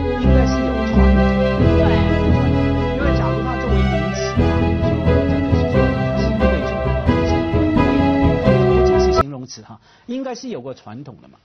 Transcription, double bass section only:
Already playing: E1
0.26 C2
0.93 C2
1.61 E1
2.29 E1
2.99 C2
3.69 C2
4.38 E1
4.60 E1
4.83 E1
5.06 E1
5.28 E1
5.51 E1
5.73 C2
5.96 C2
6.19 C2
6.41 C2
6.63 C2
6.85 C2
7.07 E1
7.30 E1
7.53 E1
7.76 E1
8.00 E1
8.23 E1
8.47 C2
8.71 C2
8.94 C2
9.18 E1

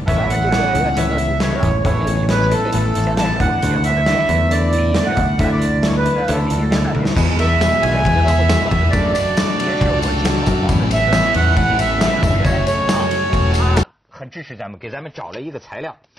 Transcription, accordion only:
0.08 E5
0.30 F#5
0.96 E5
1.40 C#5
1.84 C#5
2.31 B4
2.51 A4
3.18 A5
3.41 F#5
3.85 E5
4.51 D5
4.95 D5
5.06 F#5
5.40 E5
5.52 D5
5.86 C#5
5.97 B4
6.31 A4
7.40 E5
7.82 G#5
8.25 E5
8.69 E5
8.90 D5
9.13 D5
10.93 E5
11.36 F#5
11.57 F#5
11.79 E5
12.01 E5
12.24 E5
12.45 C#5
12.67 C#5

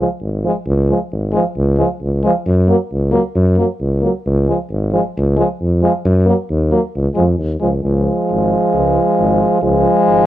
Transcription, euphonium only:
0.44 F3
0.90 F3
1.35 F3
1.79 F3
2.25 F3
2.68 F#3
3.12 F#3
3.58 F#3
4.03 F#3
4.49 F3
4.92 F3
5.38 F3
5.83 F3
6.27 F#3
6.71 F#3
7.16 F3
7.61 F3
7.84 F3
9.64 F3

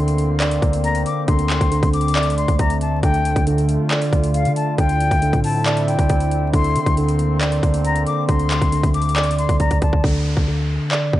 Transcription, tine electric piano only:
Already playing: D3
0.40 D5
1.27 D3
1.71 D3
2.16 D5
3.03 D3
3.47 D3
3.91 D5
4.79 D3
5.22 D3
5.66 D5
6.53 D3
6.97 D3
7.41 D5
8.28 D3
8.72 D3
9.16 D5
10.04 D3
10.48 D3
10.92 D5

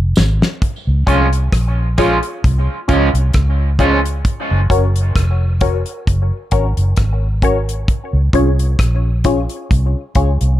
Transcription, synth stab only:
1.07 C#4 F4 G#4 C#5
1.98 C#4 F4 G#4 C#5
2.88 C#4 F4 G#4 C#5
3.79 C#4 F4 G#4 C#5
4.70 C#4 F#4 A#4 C#5
5.61 C#4 F#4 A#4 C#5
6.52 C#4 F#4 A#4 C#5
7.43 C#4 F#4 A#4 C#5
8.34 C#4 F4 G#4 C#5
9.25 C#4 F4 G#4 C#5
10.16 C#4 F4 G#4 C#5

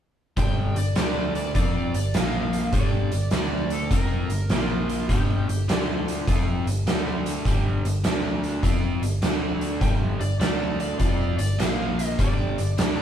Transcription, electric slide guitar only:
0.39 G5
0.78 D5
0.98 D5
1.36 D5
1.56 D5
1.95 D5
2.15 F5
2.73 D5
3.33 D5
3.73 A4
3.92 A#4
4.51 F4
5.09 G4
5.87 F4
9.81 G5
10.21 D5
10.40 D5
10.81 D5
11.00 D5
11.38 D5
11.58 F5
12.06 D#5
12.20 D5
12.80 D5

